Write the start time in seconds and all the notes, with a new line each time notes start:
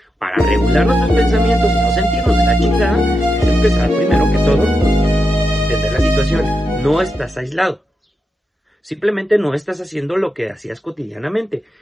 0.36 A#1 F3 A#3 C#4 F4 A#5
0.41 A#4
0.63 F5
0.73 F3 A#3 C#4 F4
0.78 A#4
0.86 G#5
1.08 A#1 F3 A#3 C#4 F4 F#5
1.13 A#4
1.33 F5
2.26 A#1 F5
2.59 F3 A#3 C#4 F4
2.64 G#4
2.72 G#5
2.84 C#2
2.93 F3 A#3 C#4 F4 F#5
2.98 A#4
3.13 A#1
3.19 F5
3.42 A#1 D#5
3.85 F3 A#3 C#4 F4 C#5
3.90 A#4
4.10 G#1 G#3 B3 D#4 F#4 G#5
4.14 G#4
4.35 D#5
4.45 G#3 B3 D#4 F#4
4.50 A#4
4.58 D#2 F#5
4.80 G#1 G#3 B3 D#4 F#4 F5
4.85 G#4
5.05 D#5
5.98 G#1 D#5
6.31 G#3 B3 D#4 F#4
6.36 G#4
6.44 G#5
6.66 G#3 B3 D#4 F#4 F#5
6.70 B4
6.91 F5
7.14 G#1 D#5
7.57 G#3 B3 D#4 F#4 C#5
7.62 G#4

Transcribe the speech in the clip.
Para regular nuestros pensamientos y no sentirnos de la chingada, es empezar primero que todo a entender la situación. No estás aislado. Simplemente no estás haciendo lo que hacías cotidianamente.